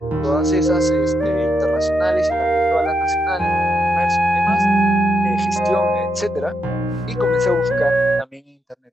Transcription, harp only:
0.00 0.15 A#2 soft
0.00 1.21 A#3 soft
0.00 0.16 F4 soft
0.00 2.30 G4 soft
0.00 0.15 C5 soft
0.11 3.43 D#2 soft
1.23 3.43 A#3 soft
2.31 6.21 G4 soft
2.31 3.43 A#4 soft
3.39 6.67 F2 soft
4.47 6.67 G3 soft
5.55 6.67 C5 soft
5.55 8.22 D#5 soft
6.63 8.22 B1 soft
7.70 8.22 B3 soft

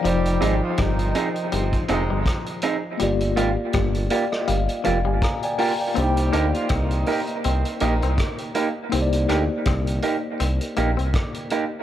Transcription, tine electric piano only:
0.00 2.94 F3 medium
0.00 2.95 D#4 medium
0.00 0.24 D5 medium
0.00 0.23 G5 medium
0.05 2.96 F4 medium
0.05 2.97 C5 medium
2.97 5.91 A#3 medium
2.97 5.92 F4 medium
2.97 5.92 G4 medium
3.03 4.09 D5 medium
4.11 4.30 D5 medium
4.32 4.47 D#5 medium
4.48 4.82 F5 medium
4.85 5.04 F5 medium
5.07 5.21 G#5 medium
5.22 5.42 A#5 medium
5.44 5.59 D5 medium
5.44 5.59 G5 medium
5.44 5.58 G#5 medium
5.60 5.79 F5 medium
5.60 5.80 G5 medium
5.60 5.79 A#5 medium
5.81 6.16 D5 medium
5.81 6.15 G5 medium
5.94 8.87 A#3 medium
5.94 6.03 D4 medium
5.94 8.89 G4 medium
6.00 8.91 D#4 medium
6.00 8.90 C5 medium
8.89 11.82 A#3 medium
8.89 11.82 D#4 medium
8.94 11.82 G4 medium
8.94 9.01 C5 medium
9.02 11.82 D5 medium

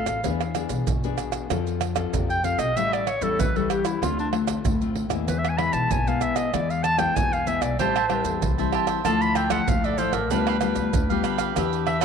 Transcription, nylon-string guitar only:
0.00 0.22 A2 medium
0.00 0.19 C4 medium
0.00 0.19 F4 medium
0.00 0.20 A4 medium
0.25 0.84 E3 medium
0.25 0.43 B3 medium
0.25 0.43 D4 medium
0.25 0.43 G#4 medium
0.55 0.85 B3 medium
0.55 0.85 D4 medium
0.55 0.86 G#4 medium
1.04 1.46 B3 medium
1.04 1.46 D4 medium
1.04 1.46 G#4 medium
1.51 2.10 F3 medium
1.51 1.80 C4 medium
1.51 1.80 F4 medium
1.51 1.81 A4 medium
1.96 2.39 C4 medium
1.96 2.39 F4 medium
1.96 2.39 A4 medium
2.14 2.73 C3 medium
2.44 2.71 C4 medium
2.44 2.71 F4 medium
2.44 2.71 A4 medium
2.76 3.36 A2 medium
2.76 3.06 G3 soft
2.76 3.06 C#4 medium
2.76 3.06 E4 medium
3.21 3.49 G3 medium
3.21 3.49 C#4 medium
3.21 3.49 E4 medium
3.40 3.99 E3 medium
3.56 3.98 G3 medium
3.56 3.98 C#4 medium
3.56 3.98 E4 medium
4.02 4.62 D3 medium
4.02 4.29 A3 medium
4.02 4.29 C4 soft
4.02 4.29 F4 medium
4.32 4.62 A3 medium
4.32 4.63 C4 medium
4.32 4.63 F4 medium
4.65 5.25 A2 medium
4.81 5.07 A3 medium
4.81 5.08 C4 medium
4.81 5.08 F4 medium
5.09 5.57 G#3 medium
5.09 5.57 B3 medium
5.09 5.57 E4 medium
5.27 5.87 E3 medium
5.58 6.01 G#3 medium
5.58 6.01 B3 medium
5.58 6.01 E4 medium
5.91 6.51 B2 medium
6.07 6.49 G#3 medium
6.07 6.49 B3 medium
6.07 6.49 E4 medium
6.53 7.13 E3 medium
6.53 6.96 G#3 medium
6.53 6.96 B3 medium
6.53 6.96 E4 medium
6.98 7.42 G#3 medium
6.98 7.42 B3 medium
6.98 7.42 E4 medium
7.16 7.76 B2 medium
7.47 7.74 G#3 medium
7.47 7.74 B3 medium
7.47 7.74 E4 medium
7.79 8.39 A2 medium
7.79 7.98 G3 medium
7.79 7.98 C4 medium
7.79 7.98 E4 medium
8.09 8.52 G3 medium
8.09 8.52 C4 medium
8.09 8.53 E4 medium
8.42 9.02 E3 medium
8.58 9.00 G3 medium
8.58 9.01 C4 medium
8.58 9.01 E4 medium
9.05 9.65 D3 medium
9.05 9.47 F3 medium
9.05 9.47 A3 medium
9.05 9.48 E4 medium
9.50 9.93 F3 medium
9.50 9.93 A3 medium
9.50 9.93 E4 medium
9.68 10.28 A2 medium
9.98 10.17 F3 medium
9.98 10.17 A3 medium
9.98 10.18 E4 medium
10.31 10.91 D3 medium
10.31 10.57 G3 medium
10.31 10.58 B3 medium
10.31 10.58 F4 medium
10.61 10.91 G3 medium
10.61 10.91 B3 medium
10.61 10.91 F4 medium
10.94 11.53 D3 medium
11.10 11.52 G3 medium
11.10 11.52 B3 medium
11.10 11.52 F4 medium
11.56 12.04 E3 medium
11.56 11.98 D4 medium
11.56 11.98 G4 medium
11.56 11.98 B4 medium
12.01 12.04 D4 medium

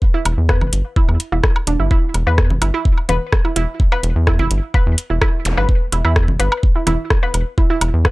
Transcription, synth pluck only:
0.14 0.22 E4 loud
0.49 0.58 B4 loud
0.96 1.05 E4 loud
1.32 1.38 E4 medium
1.67 1.73 D4 medium
1.80 1.87 E4 medium
1.91 1.99 E4 loud
2.27 2.35 B4 loud
2.62 2.67 E4 medium
2.74 2.82 E4 loud
3.09 3.17 B4 loud
3.45 3.50 E4 medium
3.56 3.65 E4 loud
3.92 4.00 B4 loud
4.27 4.33 E4 medium
4.39 4.47 E4 loud
4.74 4.83 B4 loud
5.10 5.15 E4 medium
5.21 5.30 E4 loud
5.57 5.65 B4 loud
5.92 5.98 E4 medium
6.05 6.13 E4 loud
6.39 6.48 B4 loud
6.76 6.81 E4 medium
6.87 6.95 E4 loud
7.23 7.31 B4 loud
7.58 7.63 E4 medium
7.70 7.78 E4 loud
8.05 8.11 B4 loud

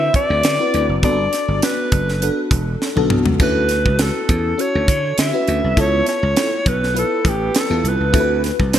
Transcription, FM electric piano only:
0.00 0.60 C4 medium
0.00 0.60 E4 medium
0.00 0.61 F#4 medium
0.00 0.61 B4 medium
0.60 0.88 C4 medium
0.60 0.88 E4 medium
0.60 0.88 F#4 medium
0.60 0.89 B4 medium
1.02 1.79 B3 medium
1.02 1.79 D4 medium
1.02 1.80 F#4 medium
1.02 1.80 A4 medium
2.21 2.70 B3 medium
2.21 2.70 D4 medium
2.21 2.70 F#4 medium
2.21 2.70 A4 medium
2.96 3.24 B3 medium
2.96 3.25 D4 medium
2.96 3.25 F#4 medium
2.96 3.25 A4 medium
3.40 4.16 C#4 medium
3.40 4.16 E4 medium
3.40 4.17 F#4 medium
3.40 4.17 A4 medium
4.58 5.06 C#4 medium
4.58 5.06 E4 medium
4.58 5.06 F#4 medium
4.58 5.07 A4 medium
5.33 5.61 C#4 medium
5.33 5.62 E4 medium
5.33 5.62 F#4 medium
5.33 5.62 B4 medium
5.77 6.53 B3 medium
5.77 6.53 E4 medium
5.77 6.53 F4 medium
5.77 6.53 A4 medium
6.94 7.42 B3 medium
6.94 7.43 E4 medium
6.94 7.43 F4 medium
6.94 7.43 B4 medium
7.70 7.98 B3 medium
7.70 7.98 E4 medium
7.70 7.99 F4 medium
7.70 7.99 A4 medium
8.13 8.79 C4 medium
8.13 8.79 E4 medium
8.13 8.79 F#4 medium
8.13 8.21 A4 medium
8.20 8.79 B4 medium

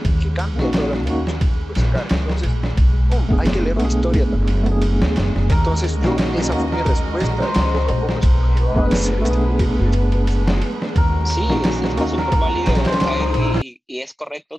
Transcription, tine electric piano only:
0.56 1.03 A#3 medium
0.56 1.03 C#4 medium
0.56 1.04 D#4 medium
0.60 1.05 F#4 medium
1.06 1.23 A#3 medium
1.06 1.23 C#4 medium
1.06 1.24 D#4 medium
1.10 1.25 F#4 loud
3.29 3.75 A3 medium
3.29 3.76 B3 medium
3.29 3.77 D4 medium
3.33 3.77 G#4 medium
3.76 4.61 A3 medium
3.76 4.63 B3 medium
3.81 4.64 D4 medium
3.81 4.65 G#4 medium
4.63 5.47 A3 medium
4.63 5.48 B3 medium
4.69 5.49 D4 medium
4.69 5.51 G#4 medium
6.02 6.48 A#3 medium
6.02 6.49 C#4 medium
6.02 6.50 D#4 medium
6.06 6.50 F#4 medium
6.51 6.68 A#3 medium
6.51 6.69 C#4 medium
6.51 6.70 D#4 medium
6.55 6.70 F#4 medium
8.75 9.21 A3 medium
8.75 9.22 B3 medium
8.75 9.23 D4 medium
8.79 9.23 G#4 medium
9.22 10.92 A3 medium
9.22 10.94 B3 medium
9.28 10.95 D4 medium
9.28 10.96 G#4 loud
11.47 11.94 A#3 medium
11.47 11.94 C#4 medium
11.47 11.95 D#4 medium
11.52 11.96 F#4 medium
11.97 12.14 A#3 medium
11.97 12.14 C#4 medium
11.97 12.15 D#4 medium
12.01 12.16 F#4 loud

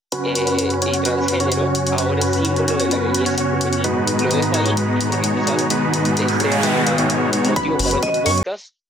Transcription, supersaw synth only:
0.12 0.79 C#4 medium
0.12 0.79 F#4 medium
0.12 0.79 B4 medium
0.82 1.02 C#4 medium
0.82 1.02 F#4 medium
0.82 1.02 C#5 medium
1.05 1.37 C#4 medium
1.05 1.37 F#4 medium
1.05 1.37 B4 loud
1.40 1.49 C#4 medium
1.40 1.49 F#4 medium
1.40 1.49 C#5 medium
1.51 1.95 C#4 medium
1.51 1.95 F#4 medium
1.51 1.95 C#5 medium
1.98 2.65 C#4 medium
1.98 2.65 F#4 medium
1.98 2.65 B4 medium
2.68 2.88 C#4 medium
2.68 2.88 F#4 medium
2.68 2.88 C#5 medium
2.91 3.23 C#4 medium
2.91 3.23 F#4 medium
2.91 3.23 B4 loud
3.26 3.35 C#4 medium
3.26 3.35 F#4 medium
3.26 3.35 C#5 medium
3.38 3.81 C#4 medium
3.38 3.81 F#4 medium
3.38 3.81 C#5 medium
3.84 4.51 G#3 medium
3.84 4.51 B3 medium
3.84 4.51 D#4 medium
3.84 4.51 F#4 medium
3.84 4.51 B4 medium
4.54 4.74 G#3 medium
4.54 4.74 B3 medium
4.54 4.74 D#4 medium
4.54 4.74 F#4 medium
4.54 4.74 C#5 medium
4.77 5.09 G#3 medium
4.77 5.09 B3 medium
4.77 5.09 D#4 medium
4.77 5.09 F#4 medium
4.77 5.09 B4 loud
5.12 5.21 G#3 medium
5.12 5.21 B3 medium
5.12 5.21 D#4 medium
5.12 5.21 F#4 medium
5.12 5.21 C#5 loud
5.24 5.67 G#3 medium
5.24 5.67 B3 medium
5.24 5.67 D#4 medium
5.24 5.67 F#4 medium
5.24 5.67 C#5 medium
5.70 6.37 G#3 medium
5.70 6.37 B3 medium
5.70 6.37 D#4 medium
5.70 6.37 F#4 medium
5.70 6.37 B4 medium
6.40 6.60 G#3 medium
6.40 6.60 B3 medium
6.40 6.60 D#4 medium
6.40 6.60 F#4 medium
6.40 6.60 C#5 medium
6.63 6.95 G#3 medium
6.63 6.95 B3 medium
6.63 6.95 D#4 medium
6.63 6.95 F#4 medium
6.63 6.95 B4 loud
6.98 7.30 G#3 medium
6.98 7.30 B3 medium
6.98 7.30 D#4 medium
6.98 7.30 F#4 medium
6.98 7.30 C#5 medium
7.33 7.53 G#3 medium
7.33 7.53 B3 medium
7.33 7.53 D#4 medium
7.33 7.53 F#4 medium
7.33 7.53 C#5 medium
7.56 8.23 C#4 medium
7.56 8.23 F#4 medium
7.56 8.23 B4 medium
8.26 8.43 C#4 medium
8.26 8.43 F#4 medium
8.26 8.43 C#5 medium

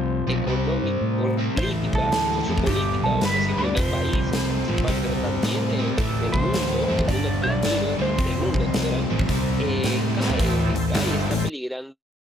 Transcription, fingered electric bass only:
0.00 0.21 C2 medium
0.27 0.43 B1 medium
0.46 0.76 C2 medium
0.83 0.99 G2 medium
1.01 1.48 A2 medium
1.57 1.87 A1 medium
1.93 2.09 C2 medium
2.12 2.42 D2 medium
2.48 2.64 F2 medium
2.67 2.97 G1 medium
3.02 3.19 B1 medium
3.22 3.52 G1 medium
3.57 3.73 D2 medium
3.77 4.08 F1 medium
4.13 4.30 C2 medium
4.33 4.63 C2 medium
4.69 4.85 A1 medium
4.88 5.18 C2 medium
5.23 5.40 G2 medium
5.43 5.89 A2 medium
5.98 6.28 A1 medium
6.34 6.50 C2 medium
6.54 6.83 D2 medium
6.91 7.06 F2 medium
7.09 7.39 G1 medium
7.44 7.60 B1 medium
7.63 7.93 G1 medium
8.00 8.16 D2 medium
8.19 8.49 F1 medium
8.54 8.70 C2 medium
8.74 9.04 C2 medium
9.11 9.26 A1 medium
9.29 9.59 C2 medium
9.65 9.81 G2 medium
9.84 10.30 A2 medium
10.39 10.72 A1 medium
10.74 10.92 A1 medium
10.94 11.27 G1 medium
11.30 11.47 A1 medium

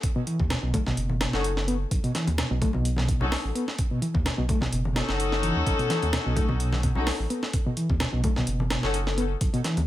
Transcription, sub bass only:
0.40 0.55 D#2 medium
0.63 0.92 B1 medium
0.97 1.27 F#1 medium
1.33 1.85 F#1 medium
1.91 2.00 B1 loud
2.27 2.42 D#2 medium
2.50 3.14 B1 medium
3.21 3.36 B1 loud
3.44 3.52 A1 medium
4.15 4.30 D#2 medium
4.38 4.67 B1 medium
4.73 5.02 F#1 medium
5.09 5.43 F#1 medium
5.43 5.52 F#1 medium
5.56 5.63 D#2 loud
5.66 5.75 B1 loud
6.03 6.18 D#2 medium
6.26 6.90 B1 medium
6.96 7.11 B1 loud
7.19 7.27 A1 medium
7.90 8.05 D#2 medium
8.13 8.42 B1 medium
8.48 8.77 F#1 loud
8.83 9.35 F#1 medium
9.41 9.50 B1 loud
9.77 9.86 D#2 medium

